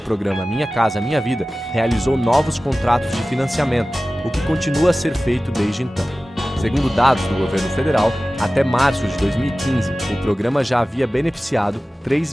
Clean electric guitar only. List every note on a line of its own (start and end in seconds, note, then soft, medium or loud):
1.92 3.13 F#3 medium
2.33 3.53 A#3 medium
2.73 4.75 C#4 medium
3.13 4.33 F#3 medium
3.53 4.74 A#3 medium
3.94 5.96 F#4 medium
4.34 5.55 F#3 medium
4.75 5.95 A#3 medium
5.16 6.77 C#4 medium
5.56 6.76 F#3 medium
5.96 6.77 A#3 medium
6.37 6.77 F#4 medium
6.76 8.00 F#2 medium
6.76 7.58 C#3 medium
6.76 7.20 F#3 medium
6.76 7.18 A#3 medium
6.76 7.17 C#4 medium
6.76 7.16 F#4 medium
7.16 7.56 F#3 soft
7.16 7.57 A#3 medium
7.16 7.59 C#4 medium
7.16 7.59 F#4 medium
7.56 7.99 F#3 medium
7.56 7.98 A#3 medium
7.56 7.96 C#4 medium
7.56 7.97 F#4 medium
7.97 9.17 F#2 medium
7.97 9.18 C#3 medium
7.97 8.81 F#3 medium
7.97 8.80 A#3 medium
7.97 8.78 C#4 medium
7.97 8.78 F#4 medium
8.78 9.20 F#3 soft
8.78 9.21 A#3 medium
8.78 9.20 C#4 medium
8.78 9.22 F#4 medium
9.18 10.00 F#2 medium
9.18 10.01 C#3 medium
9.18 9.62 F#3 medium
9.18 9.61 A#3 medium
9.18 9.59 C#4 medium
9.18 9.58 F#4 medium
9.59 9.98 F#3 soft
9.59 10.00 A#3 soft
9.59 10.00 C#4 medium
9.59 10.02 F#4 medium
9.99 10.31 F#3 medium
9.99 10.31 A#3 medium
9.99 10.31 C#4 medium
9.99 10.31 F#4 medium